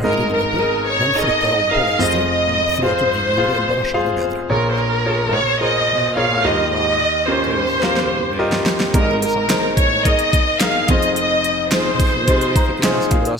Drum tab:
HH |----------------|----------------|----------------|----------------|
SD |----------------|----------------|----------------|--------oo---ooo|
BD |----------------|----------------|----------------|----------------|

HH |x-x-x-x-xxx-x-xx|x-x-x-x-xxx-x-xx|
SD |----o-------o---|----o-------o---|
BD |o-----o-o-o---o-|------o-o-o---o-|